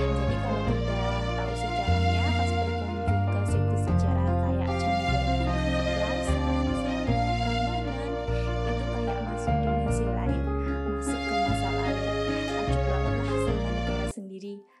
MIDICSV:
0, 0, Header, 1, 5, 480
1, 0, Start_track
1, 0, Key_signature, -2, "major"
1, 0, Tempo, 800000
1, 404, Time_signature, 4, 2, 24, 8
1, 8467, End_track
2, 0, Start_track
2, 0, Title_t, "Violin section"
2, 0, Program_c, 0, 48
2, 0, Note_on_c, 0, 73, 90
2, 287, Note_off_c, 0, 73, 0
2, 292, Note_on_c, 0, 72, 75
2, 408, Note_off_c, 0, 72, 0
2, 409, Note_on_c, 0, 74, 93
2, 886, Note_off_c, 0, 74, 0
2, 894, Note_on_c, 0, 77, 97
2, 2089, Note_off_c, 0, 77, 0
2, 2812, Note_on_c, 0, 77, 103
2, 3264, Note_off_c, 0, 77, 0
2, 3298, Note_on_c, 0, 75, 106
2, 3770, Note_on_c, 0, 74, 90
2, 3771, Note_off_c, 0, 75, 0
2, 4127, Note_off_c, 0, 74, 0
2, 4133, Note_on_c, 0, 75, 80
2, 4246, Note_on_c, 0, 77, 102
2, 4248, Note_off_c, 0, 75, 0
2, 4701, Note_off_c, 0, 77, 0
2, 4728, Note_on_c, 0, 74, 81
2, 5902, Note_off_c, 0, 74, 0
2, 6651, Note_on_c, 0, 77, 100
2, 7103, Note_off_c, 0, 77, 0
2, 7123, Note_on_c, 0, 75, 96
2, 7604, Note_off_c, 0, 75, 0
2, 7617, Note_on_c, 0, 73, 88
2, 7971, Note_off_c, 0, 73, 0
2, 7979, Note_on_c, 0, 72, 76
2, 8092, Note_off_c, 0, 72, 0
2, 8093, Note_on_c, 0, 74, 87
2, 8467, Note_off_c, 0, 74, 0
2, 8467, End_track
3, 0, Start_track
3, 0, Title_t, "Grand piano"
3, 0, Program_c, 1, 0
3, 0, Control_c, 1, 64, 127
3, 0, Note_on_c, 1, 53, 67
3, 0, Note_on_c, 1, 56, 51
3, 0, Note_on_c, 1, 61, 64
3, 0, Note_on_c, 1, 65, 53
3, 0, Note_on_c, 1, 68, 55
3, 45, Note_off_c, 1, 56, 0
3, 45, Note_on_c, 1, 56, 50
3, 158, Note_off_c, 1, 65, 0
3, 167, Note_on_c, 1, 65, 50
3, 278, Note_off_c, 1, 56, 0
3, 287, Note_on_c, 1, 56, 46
3, 377, Note_off_c, 1, 53, 0
3, 378, Note_off_c, 1, 61, 0
3, 390, Note_off_c, 1, 68, 0
3, 398, Note_off_c, 1, 65, 0
3, 401, Note_on_c, 1, 58, 69
3, 402, Note_off_c, 1, 56, 0
3, 412, Control_c, 1, 64, 0
3, 511, Control_c, 1, 64, 127
3, 525, Note_on_c, 1, 65, 51
3, 643, Note_on_c, 1, 70, 50
3, 756, Note_off_c, 1, 65, 0
3, 765, Note_on_c, 1, 65, 49
3, 877, Note_off_c, 1, 70, 0
3, 886, Note_on_c, 1, 70, 59
3, 998, Note_off_c, 1, 65, 0
3, 1007, Note_on_c, 1, 65, 48
3, 1116, Note_off_c, 1, 70, 0
3, 1125, Note_on_c, 1, 70, 50
3, 1238, Note_off_c, 1, 65, 0
3, 1247, Note_on_c, 1, 65, 51
3, 1352, Note_off_c, 1, 58, 0
3, 1361, Note_on_c, 1, 58, 66
3, 1475, Note_off_c, 1, 65, 0
3, 1484, Note_on_c, 1, 65, 49
3, 1595, Note_off_c, 1, 70, 0
3, 1604, Note_on_c, 1, 70, 56
3, 1720, Note_off_c, 1, 65, 0
3, 1729, Note_on_c, 1, 65, 57
3, 1836, Note_off_c, 1, 70, 0
3, 1845, Note_on_c, 1, 70, 56
3, 1846, Note_on_c, 1, 77, 66
3, 1955, Note_off_c, 1, 65, 0
3, 1957, Note_off_c, 1, 77, 0
3, 1964, Note_on_c, 1, 65, 54
3, 1966, Note_on_c, 1, 74, 68
3, 2080, Note_off_c, 1, 70, 0
3, 2089, Note_on_c, 1, 70, 51
3, 2200, Note_off_c, 1, 65, 0
3, 2209, Note_on_c, 1, 65, 50
3, 2298, Note_off_c, 1, 58, 0
3, 2301, Note_off_c, 1, 74, 0
3, 2319, Note_off_c, 1, 70, 0
3, 2322, Note_on_c, 1, 53, 62
3, 2323, Note_off_c, 1, 65, 0
3, 2332, Control_c, 1, 64, 0
3, 2437, Control_c, 1, 64, 127
3, 2445, Note_on_c, 1, 60, 52
3, 2565, Note_on_c, 1, 65, 51
3, 2675, Note_off_c, 1, 60, 0
3, 2684, Note_on_c, 1, 60, 49
3, 2807, Note_on_c, 1, 67, 59
3, 2914, Note_off_c, 1, 60, 0
3, 2923, Note_on_c, 1, 60, 45
3, 3032, Note_off_c, 1, 65, 0
3, 3041, Note_on_c, 1, 65, 48
3, 3155, Note_off_c, 1, 60, 0
3, 3164, Note_on_c, 1, 60, 51
3, 3272, Note_off_c, 1, 53, 0
3, 3281, Note_on_c, 1, 53, 67
3, 3391, Note_off_c, 1, 60, 0
3, 3400, Note_on_c, 1, 60, 48
3, 3512, Note_off_c, 1, 65, 0
3, 3521, Note_on_c, 1, 65, 56
3, 3637, Note_off_c, 1, 60, 0
3, 3646, Note_on_c, 1, 60, 52
3, 3741, Note_off_c, 1, 67, 0
3, 3763, Note_on_c, 1, 67, 54
3, 3869, Note_off_c, 1, 60, 0
3, 3878, Note_on_c, 1, 60, 49
3, 3992, Note_off_c, 1, 65, 0
3, 4001, Note_on_c, 1, 65, 51
3, 4112, Note_off_c, 1, 60, 0
3, 4121, Note_on_c, 1, 60, 43
3, 4219, Note_off_c, 1, 53, 0
3, 4229, Note_off_c, 1, 67, 0
3, 4235, Note_off_c, 1, 65, 0
3, 4239, Note_off_c, 1, 60, 0
3, 4242, Note_on_c, 1, 58, 64
3, 4253, Control_c, 1, 64, 0
3, 4357, Control_c, 1, 64, 127
3, 4364, Note_on_c, 1, 65, 53
3, 4482, Note_on_c, 1, 70, 52
3, 4594, Note_off_c, 1, 65, 0
3, 4603, Note_on_c, 1, 65, 46
3, 4717, Note_off_c, 1, 70, 0
3, 4726, Note_on_c, 1, 70, 54
3, 4836, Note_off_c, 1, 65, 0
3, 4845, Note_on_c, 1, 65, 45
3, 4957, Note_off_c, 1, 70, 0
3, 4966, Note_on_c, 1, 70, 47
3, 5074, Note_off_c, 1, 65, 0
3, 5083, Note_on_c, 1, 65, 48
3, 5194, Note_off_c, 1, 58, 0
3, 5203, Note_on_c, 1, 58, 61
3, 5311, Note_off_c, 1, 65, 0
3, 5320, Note_on_c, 1, 65, 45
3, 5435, Note_off_c, 1, 70, 0
3, 5442, Note_on_c, 1, 79, 63
3, 5444, Note_on_c, 1, 70, 53
3, 5551, Note_off_c, 1, 65, 0
3, 5560, Note_on_c, 1, 65, 50
3, 5666, Note_off_c, 1, 79, 0
3, 5672, Note_off_c, 1, 70, 0
3, 5681, Note_on_c, 1, 70, 56
3, 5683, Note_on_c, 1, 77, 66
3, 5792, Note_off_c, 1, 77, 0
3, 5794, Note_off_c, 1, 65, 0
3, 5801, Note_on_c, 1, 77, 61
3, 5803, Note_on_c, 1, 65, 46
3, 5909, Note_off_c, 1, 70, 0
3, 5914, Note_off_c, 1, 77, 0
3, 5917, Note_on_c, 1, 74, 61
3, 5918, Note_on_c, 1, 70, 49
3, 6030, Note_off_c, 1, 65, 0
3, 6039, Note_on_c, 1, 65, 44
3, 6139, Note_off_c, 1, 58, 0
3, 6144, Note_off_c, 1, 74, 0
3, 6154, Note_off_c, 1, 70, 0
3, 6156, Note_on_c, 1, 61, 58
3, 6158, Note_off_c, 1, 65, 0
3, 6171, Control_c, 1, 64, 0
3, 6265, Control_c, 1, 64, 127
3, 6281, Note_on_c, 1, 68, 49
3, 6388, Note_off_c, 1, 61, 0
3, 6397, Note_on_c, 1, 61, 50
3, 6506, Note_off_c, 1, 68, 0
3, 6515, Note_on_c, 1, 68, 48
3, 6629, Note_off_c, 1, 61, 0
3, 6638, Note_on_c, 1, 61, 56
3, 6750, Note_off_c, 1, 68, 0
3, 6759, Note_on_c, 1, 68, 45
3, 6866, Note_off_c, 1, 61, 0
3, 6875, Note_on_c, 1, 61, 53
3, 6991, Note_off_c, 1, 68, 0
3, 7000, Note_on_c, 1, 68, 49
3, 7109, Note_off_c, 1, 61, 0
3, 7118, Note_on_c, 1, 61, 59
3, 7233, Note_off_c, 1, 68, 0
3, 7242, Note_on_c, 1, 68, 50
3, 7351, Note_off_c, 1, 61, 0
3, 7360, Note_on_c, 1, 61, 53
3, 7476, Note_off_c, 1, 68, 0
3, 7485, Note_on_c, 1, 68, 51
3, 7595, Note_off_c, 1, 61, 0
3, 7604, Note_on_c, 1, 61, 54
3, 7716, Note_off_c, 1, 68, 0
3, 7725, Note_on_c, 1, 68, 50
3, 7833, Note_off_c, 1, 61, 0
3, 7842, Note_on_c, 1, 61, 50
3, 7956, Note_off_c, 1, 68, 0
3, 7965, Note_on_c, 1, 68, 46
3, 8076, Note_off_c, 1, 61, 0
3, 8080, Note_on_c, 1, 58, 62
3, 8081, Note_off_c, 1, 68, 0
3, 8092, Control_c, 1, 64, 0
3, 8198, Control_c, 1, 64, 127
3, 8204, Note_on_c, 1, 65, 50
3, 8320, Note_on_c, 1, 70, 51
3, 8430, Note_off_c, 1, 65, 0
3, 8439, Note_on_c, 1, 65, 48
3, 8467, Note_off_c, 1, 58, 0
3, 8467, Note_off_c, 1, 65, 0
3, 8467, Note_off_c, 1, 70, 0
3, 8467, End_track
4, 0, Start_track
4, 0, Title_t, "Steel-string acoustic guitar"
4, 0, Program_c, 2, 25
4, 0, Note_on_c, 2, 49, 73
4, 0, Note_on_c, 2, 61, 54
4, 0, Note_on_c, 2, 65, 56
4, 0, Note_on_c, 2, 68, 60
4, 167, Note_off_c, 2, 65, 0
4, 169, Note_on_c, 2, 65, 56
4, 405, Note_off_c, 2, 49, 0
4, 407, Note_off_c, 2, 68, 0
4, 409, Note_on_c, 2, 46, 78
4, 411, Note_on_c, 2, 70, 65
4, 455, Note_off_c, 2, 61, 0
4, 646, Note_off_c, 2, 65, 0
4, 648, Note_on_c, 2, 62, 59
4, 878, Note_off_c, 2, 70, 0
4, 885, Note_on_c, 2, 70, 62
4, 1114, Note_off_c, 2, 62, 0
4, 1122, Note_on_c, 2, 62, 59
4, 1356, Note_off_c, 2, 70, 0
4, 1363, Note_on_c, 2, 70, 62
4, 1596, Note_off_c, 2, 62, 0
4, 1603, Note_on_c, 2, 62, 56
4, 1846, Note_on_c, 2, 58, 54
4, 2080, Note_off_c, 2, 62, 0
4, 2087, Note_on_c, 2, 62, 61
4, 2323, Note_off_c, 2, 70, 0
4, 2325, Note_on_c, 2, 53, 81
4, 2326, Note_off_c, 2, 46, 0
4, 2330, Note_on_c, 2, 67, 64
4, 2373, Note_off_c, 2, 58, 0
4, 2373, Note_off_c, 2, 62, 0
4, 2563, Note_on_c, 2, 65, 58
4, 2796, Note_off_c, 2, 67, 0
4, 2803, Note_on_c, 2, 67, 57
4, 3043, Note_off_c, 2, 65, 0
4, 3046, Note_on_c, 2, 65, 56
4, 3275, Note_off_c, 2, 67, 0
4, 3282, Note_on_c, 2, 67, 62
4, 3524, Note_off_c, 2, 65, 0
4, 3527, Note_on_c, 2, 65, 55
4, 3766, Note_on_c, 2, 60, 55
4, 4001, Note_off_c, 2, 65, 0
4, 4003, Note_on_c, 2, 65, 59
4, 4243, Note_off_c, 2, 67, 0
4, 4243, Note_on_c, 2, 46, 71
4, 4248, Note_on_c, 2, 70, 54
4, 4293, Note_off_c, 2, 60, 0
4, 4425, Note_off_c, 2, 53, 0
4, 4483, Note_off_c, 2, 65, 0
4, 4485, Note_on_c, 2, 62, 55
4, 4717, Note_off_c, 2, 70, 0
4, 4724, Note_on_c, 2, 70, 57
4, 4959, Note_off_c, 2, 62, 0
4, 4966, Note_on_c, 2, 62, 56
4, 5202, Note_off_c, 2, 70, 0
4, 5209, Note_on_c, 2, 70, 62
4, 5439, Note_off_c, 2, 62, 0
4, 5446, Note_on_c, 2, 62, 55
4, 5690, Note_on_c, 2, 58, 58
4, 5921, Note_off_c, 2, 62, 0
4, 5928, Note_on_c, 2, 62, 53
4, 6164, Note_off_c, 2, 46, 0
4, 6166, Note_off_c, 2, 70, 0
4, 6173, Note_on_c, 2, 68, 60
4, 6214, Note_off_c, 2, 62, 0
4, 6215, Note_off_c, 2, 58, 0
4, 6407, Note_on_c, 2, 65, 56
4, 6640, Note_off_c, 2, 68, 0
4, 6647, Note_on_c, 2, 68, 57
4, 6887, Note_off_c, 2, 65, 0
4, 6889, Note_on_c, 2, 65, 55
4, 7116, Note_off_c, 2, 68, 0
4, 7123, Note_on_c, 2, 68, 60
4, 7362, Note_off_c, 2, 65, 0
4, 7364, Note_on_c, 2, 63, 58
4, 7486, Note_off_c, 2, 63, 0
4, 7486, Note_on_c, 2, 65, 48
4, 7605, Note_on_c, 2, 61, 58
4, 7838, Note_off_c, 2, 65, 0
4, 7845, Note_on_c, 2, 65, 54
4, 8083, Note_off_c, 2, 68, 0
4, 8084, Note_on_c, 2, 46, 74
4, 8088, Note_on_c, 2, 70, 63
4, 8132, Note_off_c, 2, 61, 0
4, 8322, Note_off_c, 2, 65, 0
4, 8324, Note_on_c, 2, 62, 57
4, 8467, Note_off_c, 2, 46, 0
4, 8467, Note_off_c, 2, 62, 0
4, 8467, Note_off_c, 2, 70, 0
4, 8467, End_track
5, 0, Start_track
5, 0, Title_t, "Fingered electric bass"
5, 0, Program_c, 3, 33
5, 0, Note_on_c, 3, 36, 85
5, 147, Note_off_c, 3, 36, 0
5, 162, Note_on_c, 3, 32, 80
5, 386, Note_off_c, 3, 32, 0
5, 403, Note_on_c, 3, 34, 96
5, 1099, Note_off_c, 3, 34, 0
5, 1124, Note_on_c, 3, 41, 93
5, 1820, Note_off_c, 3, 41, 0
5, 1843, Note_on_c, 3, 43, 91
5, 2091, Note_on_c, 3, 31, 84
5, 2100, Note_off_c, 3, 43, 0
5, 2311, Note_off_c, 3, 31, 0
5, 2332, Note_on_c, 3, 29, 95
5, 3024, Note_off_c, 3, 29, 0
5, 3049, Note_on_c, 3, 36, 80
5, 3743, Note_off_c, 3, 36, 0
5, 3767, Note_on_c, 3, 38, 81
5, 4006, Note_off_c, 3, 38, 0
5, 4006, Note_on_c, 3, 33, 78
5, 4228, Note_off_c, 3, 33, 0
5, 4247, Note_on_c, 3, 34, 93
5, 4942, Note_off_c, 3, 34, 0
5, 4967, Note_on_c, 3, 34, 81
5, 5662, Note_off_c, 3, 34, 0
5, 5686, Note_on_c, 3, 38, 82
5, 5908, Note_off_c, 3, 38, 0
5, 5926, Note_on_c, 3, 34, 81
5, 6164, Note_off_c, 3, 34, 0
5, 6164, Note_on_c, 3, 37, 96
5, 6860, Note_off_c, 3, 37, 0
5, 6888, Note_on_c, 3, 32, 89
5, 7582, Note_off_c, 3, 32, 0
5, 7605, Note_on_c, 3, 36, 83
5, 7828, Note_off_c, 3, 36, 0
5, 7845, Note_on_c, 3, 32, 76
5, 8068, Note_off_c, 3, 32, 0
5, 8086, Note_on_c, 3, 34, 92
5, 8467, Note_off_c, 3, 34, 0
5, 8467, End_track
0, 0, End_of_file